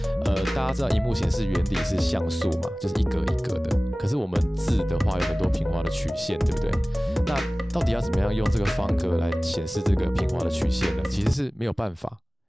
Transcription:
Already playing: 808-style bass D#1
0.04 grand piano C#5, closed hi-hat
0.15 808-style bass D#2
0.26 808-style bass A#1, grand piano B4, kick, closed hi-hat
0.36 snare
0.47 grand piano A#4, snare, clap, closed hi-hat
0.69 cross-stick
0.80 closed hi-hat
0.90 808-style bass E1, grand piano E5, kick, closed hi-hat
1.12 808-style bass E2, grand piano A#4
1.23 808-style bass E1, kick, closed hi-hat
1.33 grand piano B4
1.55 808-style bass E1, kick, cross-stick, closed hi-hat
1.66 closed hi-hat
1.76 grand piano D#5, snare, clap
1.87 808-style bass E2
1.98 808-style bass E2, grand piano C#5, kick
2.09 closed hi-hat
2.20 grand piano B4
2.41 grand piano C#5, cross-stick
2.52 closed hi-hat
2.63 grand piano B4, closed hi-hat
2.84 grand piano G#4
2.95 808-style bass B1, kick, closed hi-hat
3.06 808-style bass B1, grand piano A#4
3.28 808-style bass B2, kick, cross-stick, closed hi-hat
3.39 closed hi-hat
3.49 808-style bass D#2, grand piano C#5, closed hi-hat
3.71 808-style bass B1, grand piano B4, kick, closed hi-hat
3.93 grand piano A#4
4.36 808-style bass G#1, grand piano G#4, kick, closed hi-hat
4.41 closed hi-hat
4.58 grand piano A#4
4.68 808-style bass G#1, kick, closed hi-hat
4.79 grand piano B4
4.90 808-style bass F#1
5.00 808-style bass G#1, kick, cross-stick, closed hi-hat
5.11 closed hi-hat
5.21 grand piano D#5, snare, clap
5.43 808-style bass G#1, grand piano C#5, kick
5.54 closed hi-hat
5.65 grand piano B4
5.86 808-style bass F#1, grand piano C#5, cross-stick
5.98 closed hi-hat
6.08 grand piano D#5, closed hi-hat
6.30 grand piano G#4
6.41 808-style bass D#1, kick, closed hi-hat
6.46 closed hi-hat
6.52 808-style bass D#1, grand piano A#4, closed hi-hat
6.57 closed hi-hat
6.73 808-style bass D#1, kick, cross-stick, closed hi-hat
6.84 closed hi-hat
6.94 grand piano C#5, closed hi-hat
7.05 808-style bass D#2
7.16 808-style bass A#1, grand piano B4, kick, closed hi-hat
7.27 snare
7.37 grand piano A#4, snare, clap, closed hi-hat
7.59 cross-stick
7.70 closed hi-hat
7.81 808-style bass E1, grand piano E5, kick, closed hi-hat
8.02 808-style bass E2, grand piano A#4
8.13 808-style bass E1, kick, closed hi-hat
8.24 grand piano B4
8.46 808-style bass E1, kick, cross-stick, closed hi-hat
8.57 closed hi-hat
8.67 grand piano D#5, snare, clap
8.78 808-style bass E2
8.88 808-style bass E2, grand piano C#5, kick
9.00 closed hi-hat
9.11 grand piano B4
9.32 grand piano C#5, cross-stick
9.43 closed hi-hat
9.53 grand piano B4, closed hi-hat
9.75 grand piano G#4
9.86 808-style bass B1, kick, closed hi-hat
9.97 808-style bass B1, grand piano A#4
10.18 808-style bass B2, kick, cross-stick, closed hi-hat
10.29 closed hi-hat
10.40 808-style bass D#2, grand piano C#5, closed hi-hat
10.62 808-style bass B1, grand piano B4, kick, closed hi-hat
10.83 grand piano A#4, snare, clap, closed hi-hat
11.05 cross-stick, open hi-hat
11.16 closed hi-hat
11.21 closed hi-hat
11.26 808-style bass G#1, grand piano G#4, kick, closed hi-hat

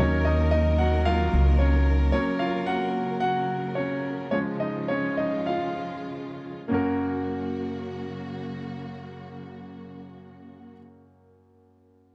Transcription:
Already playing: string section F#3 A#3 A#4
0.00 upright bass D#2, string section D#3, grand piano F#3 A#3 C#4 D#4 C#5
0.25 grand piano D#4 D#5
0.51 grand piano D#4 D#5
0.78 grand piano F#4 F#5
1.05 grand piano F#3 A#3 D#4 F4 F5
1.33 upright bass C#2
1.59 grand piano C#4 C#5
2.12 string section C#3, grand piano F#3 A#3 C#4 C#5
2.39 grand piano F4 F5
2.66 grand piano F#4 F#5
3.20 grand piano F#4 F#5
3.75 grand piano C#4 C#5
4.31 grand piano F3 G#3 C#4 C#5, string section F3 G#3 F4
4.60 grand piano D#4 D#5
4.88 grand piano C#4 C#5
5.17 grand piano D#4 D#5
5.46 grand piano F4 F5
6.68 grand piano F#2 A#3 C#4 F#4, string section C#3 F#3 A#3 F#4
6.74 grand piano A#4

